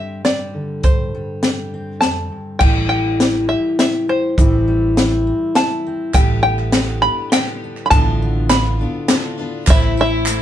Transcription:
Already playing: G2 D3 G3 C4 G4 E5
0.25 G3 D5, snare, closed hi-hat
0.54 D3
0.83 G2 C5, kick, closed hi-hat
1.15 G3
1.43 G4, snare, closed hi-hat
1.74 C4
2.01 F2 A5, snare, closed hi-hat
2.32 G2
2.59 A1 A2 E3 G3 G5, kick, crash
2.63 G4
2.89 G3 G5
3.20 G4, snare, closed hi-hat
3.49 G4 E5
3.79 G4 E5, snare, closed hi-hat
4.08 G4 C5
4.38 A1 A2 E3 G3 C4 E4, kick, closed hi-hat
4.68 G3
4.97 E4, snare, closed hi-hat
5.27 C4
5.55 E4 A5, snare, closed hi-hat
5.87 C4
6.13 A1 A2 D3 G3 B3 G4 G5, kick, clap, closed hi-hat
6.43 B3 G5
6.59 clap
6.72 D3 G3 B3 G4, snare, clap, closed hi-hat
6.89 clap
7.02 G3 B3 D4 G4 B5
7.32 D3 G3 B3 G4 G5, snare, clap, closed hi-hat
7.48 clap
7.64 D4
7.77 clap
7.86 B5
7.90 A1 A2 D3 B3 D4 F4 A5, kick, clap, closed hi-hat
7.95 F4
8.22 B3
8.49 D3 B3 D4 F4 B5, snare, clap, closed hi-hat
8.79 B3 D4 F4
9.08 D3 B3 D4 F4, snare, clap, closed hi-hat
9.23 clap
9.38 B3 D4 F4
9.67 A1 A2 E3 A3 C4 E4 E5, kick, clap, closed hi-hat, tambourine
9.83 clap
9.97 E4 E5, tambourine
10.26 E3 A3 C4 E4, clap, closed hi-hat

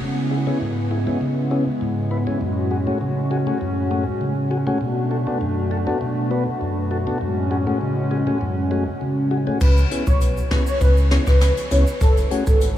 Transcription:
0.01 C#3 G#3 B3 E4
0.31 E4 G#4
0.47 B3 C#4 E4 G#4
0.61 G#2
0.91 E4 G#4
1.07 B3 C#4 E4 G#4
1.21 C#3
1.51 B3 C#4 E4 G#4
1.81 G#2
2.11 E4 B4
2.27 B3 C#4 E4 G#4
2.41 F#2 A2 C#4 F#4
2.71 F#4 G#4
2.87 A3 C#4 F#4 G#4
3.01 C#3
3.31 F#4 G#4
3.47 A3 C#4 F#4 G#4
3.61 F#2
3.91 A3 C#4 F#4 G#4
4.21 C#3
4.51 F#4 G#4
4.67 A3 C#4 F#4 G#4
4.81 B2 A3 D4 F#4
5.11 F#4 A4
5.27 B3 D4 F#4 A4
5.41 F#2
5.71 F#4 A4
5.87 B3 D4 F#4 A4
6.01 B2
6.31 B3 D4 F#4 B4
6.61 F#2
6.91 F#4 A4
7.07 B3 D4 F#4 A4
7.21 F#2 A2 G#3 C#4
7.51 F#4 G#4
7.67 A3 C#4 F#4 G#4
7.81 C#3
8.11 F#4 G#4
8.27 A3 C#4 F#4 G#4
8.41 F#2
8.71 A3 C#4 F#4 G#4
9.01 C#3
9.31 F#4 G#4
9.47 A3 C#4 F#4 G#4
9.61 C#2 B4, kick, crash, shaker
9.77 shaker
9.91 B3 C#4 E4 G#4, closed hi-hat
10.07 B1 C#5, kick, shaker
10.21 closed hi-hat, shaker
10.37 shaker
10.51 B3 C#4 E4 G#4 B4, kick, cross-stick, snare, closed hi-hat
10.67 C#5, shaker
10.81 C#2 B4, kick, closed hi-hat, shaker
10.97 shaker
11.11 B3 C#4 E4 G#4, cross-stick, snare, closed hi-hat
11.27 C#2 B4, kick, cross-stick, shaker
11.41 B4, snare, closed hi-hat, shaker
11.57 closed hi-hat, shaker
11.71 C#2 B3 C#4 E4 G#4 C#5, closed hi-hat, shaker
11.87 shaker
12.01 F#1 A4, kick, closed hi-hat, shaker
12.17 closed hi-hat, shaker
12.31 A3 C#4 F#4 G#4, closed hi-hat
12.47 G#1 A4, kick, shaker
12.61 closed hi-hat, shaker

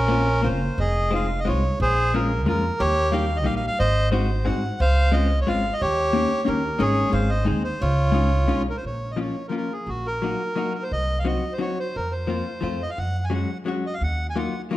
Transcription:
Already playing: A#1 C#4 A#4
0.08 A#3 C4 C#4 F4
0.42 F#1 A#3 C4 C#4 F4 C5
0.78 F1 G#4 D#5
1.11 G#3 C4 D#4 F4 F5
1.40 D#5
1.45 C2 G#3 C4 D#4 F4 C#5
1.80 A#1 G#4 C5
2.14 G#3 A#3 C#4 F4 A#4
2.46 F2 G#3 A#3 C#4 F4 A#4
2.80 D#2 G4 C#5
3.12 G3 A#3 D#4 G4 F5
3.36 D#5
3.44 A#1 G3 A#3 D#4 G4 F5
3.56 F5
3.67 F5
3.79 G#1 C5 D#5
4.11 G#3 C4 D#4 F#4 C5
4.45 G#2 G#3 C4 D#4 F#4 F#5
4.80 C#2 C5 F5
5.12 G#3 C4 C#4 F4 D#5
5.41 C#5
5.47 G#1 G#3 C4 C#4 F4 F5
5.73 D#5
5.81 D#2 G4 C#5
6.13 A#3 C#4 D#4 G4
6.45 D#2 A#3 C#4 D#4 G4 A#4
6.79 G#1 G#3 C#4 D#4 G#4 C#5
7.09 G#1 G#3 C4 D#4 G#4 F5
7.14 C5
7.29 D#5
7.45 D#2 G#3 C4 D#4 G#4 C5
7.64 C5
7.81 C#2 F4 C#5
8.12 G#3 C#4 D#4 F4
8.48 B1 G#3 C#4 D#4 F4
8.70 A#4
8.77 C5
8.84 A#1 C#5
9.11 D#5
9.16 F3 A#3 C#4 F4
9.21 C#5
9.48 F3 A#3 C#4 A#4
9.52 F4
9.57 A#4
9.73 G#4
9.87 A#1 F#4
10.06 A#4
10.22 F#3 A#3 D#4 F#4
10.55 F#3 A#3 D#4 F#4
10.75 A#4
10.83 C5
10.92 C2 D#5
11.19 F5
11.25 F#3 C4 D#4 F#4 D#5
11.53 C5
11.58 F#3 C4 D#4 F#4 C#5
11.80 C5
11.96 F2 A#4
12.11 C5
12.27 F3 A#3 C4 F4
12.61 F2 F3 A3 C4 F4
12.82 D#5
12.90 F5
12.98 F#2 F#5
13.24 G#5
13.30 F#3 G#3 C#4 F#4 F#5
13.66 F#3 G#3 C#4 F#4
13.86 D#5
13.94 F5
14.01 D#2 F#5
14.30 G#5
14.36 F#3 A#3 D#4 F4 F#5
14.71 F#3 A#3 D#4 F4

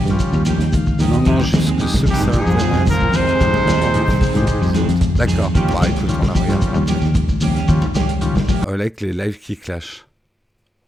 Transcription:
0.05 G2, snare, closed hi-hat, shekere
0.10 G3 C#4 F4
0.19 kick, closed hi-hat, high conga, shekere
0.33 D#2 G3, shekere
0.45 D#3 F3 A#3 C#4 G4, closed hi-hat, high conga, shekere
0.50 G5
0.58 D#2, snare, closed hi-hat, shekere
0.72 D#3 F5, kick, closed hi-hat, high conga, shekere
0.86 kick, shekere
0.99 D#2 D#3 F3 A#3 C#4 G4 D#5, open hi-hat, low conga, shekere
1.13 closed hi-hat, shekere
1.25 F2 D#3 G#3 C4 D#4 G4 G#4, kick, closed hi-hat, shekere
1.40 D#3, high conga, shekere
1.53 D#2 F3 G#3 C4 G#4, snare, closed hi-hat, shekere
1.66 G#3 C4 G#4, closed hi-hat, shekere
1.79 D#3 G#3 D#4 G4, closed hi-hat, high conga, shekere
1.93 C2, kick, snare, high conga, shekere
2.06 D#3 F3 G#3 C4 G#4, kick, open hi-hat, low conga, shekere
2.10 G2 D#3 G4
2.20 G#2 G#3 D#4 G4, snare, closed hi-hat, shekere
2.32 G#4, kick, closed hi-hat, high conga, shekere
2.38 G#2 F3
2.46 F2 G3, shekere
2.59 D#3 F3 G#3 C4 G#4, snare, closed hi-hat, high conga, shekere
2.73 F2, snare, shekere
2.85 D#3, kick, closed hi-hat, high conga, shekere
2.90 A#2 F3 A#4
3.00 kick, high conga, shekere
3.12 F2 D#3 F3 G#3 C4 G#4, open hi-hat, low conga, shekere
3.16 C3 G#3 C5
3.27 G#3 C4 G#4, closed hi-hat, shekere
3.40 F2 D#3 G#3 D#4 G4, kick, closed hi-hat, shekere
3.54 D#3, high conga, shekere
3.66 D#2 D#3 F3 G#3 C4 G#4, snare, closed hi-hat, low conga, shekere
3.82 snare, closed hi-hat, shekere
3.94 D#3 G#3 D#4 G4, closed hi-hat, shekere
4.08 C2, kick, snare, high conga, shekere
4.20 D#3 G#3 C4 G#4, kick, open hi-hat, high conga, low conga, shekere
4.34 G#2 G#3 D#4 G4, snare, closed hi-hat, shekere
4.47 kick, closed hi-hat, high conga, shekere
4.61 F2 G3, shekere
4.74 D#3 F3 G#3 C4 G#4, snare, closed hi-hat, high conga, shekere
4.89 F2, closed hi-hat, shekere
5.01 kick, closed hi-hat, high conga, shekere
5.15 kick, high conga, shekere
5.26 F2 D#3 F3 G#3 C4 G#4, open hi-hat, low conga, shekere
5.42 closed hi-hat, shekere
5.55 D#2 G3 A#3 C#4 F4 G4, muted clean electric guitar stroke, kick, closed hi-hat, high conga, shekere
5.68 D#3, snare, high conga, shekere
5.81 C#2 F3 A#3 C#4 G4, snare, closed hi-hat, shekere
5.96 snare, closed hi-hat, shekere
6.08 D#3 G3 C#4 F4, closed hi-hat, high conga, shekere
6.21 A#1, kick, snare, high conga, shekere
6.35 F3 A#3 G4, muted clean electric guitar stroke, kick, open hi-hat, high conga, low conga, shekere
6.48 G2 G3 C#4 F4, snare, closed hi-hat, shekere
6.61 muted fingered electric bass stroke, kick, closed hi-hat, high conga, shekere
6.74 D#2 G3, shekere
6.88 F3 A#3 C#4 G4, snare, closed hi-hat, high conga, shekere
7.01 D#2, snare, shekere
7.14 muted clean electric guitar stroke, kick, closed hi-hat, high conga, low conga, shekere
7.28 kick, high conga, shekere
7.41 D#2 F3 A#3 C#4 G4, open hi-hat, low conga, shekere
7.55 C#4 G4, snare, closed hi-hat, shekere
7.68 D#2 D#3 G3 C#4 F4, kick, closed hi-hat, shekere
7.82 D#3, high conga, shekere
7.95 C#2 F3 A#3 C#4 G4, snare, closed hi-hat, shekere
8.09 closed hi-hat, shekere
8.21 D#3 G3 C#4 F4, closed hi-hat, high conga, shekere
8.35 A#1, kick, snare, high conga, shekere
8.48 F3 A#3 C#4 G4, kick, open hi-hat, high conga, low conga, shekere

